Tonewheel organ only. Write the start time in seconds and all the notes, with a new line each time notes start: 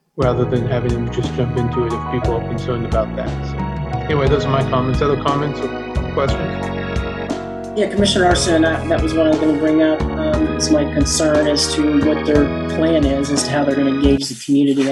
0.22 D#3 G#3 B3 F#4
2.24 E3 A#3 C#4
3.94 A#4
4.27 B3 D#4 F#4 G#4 A#4
5.27 B3 D#4 F#4
6.30 G#3 A#3 C#4 E4 A#4
7.96 A#4
8.31 G#3 C#4 E4 G#4
9.32 A#3 C#4 F#4
10.33 G#3 B3 D#4 G#4
11.33 D#3 A#3 C#4 G4 A#4
12.04 G#4 C#5
12.37 F#3 G#3 D#5
13.29 D5
13.37 G#4 B4 D#5
13.69 F#3 G#3 D#4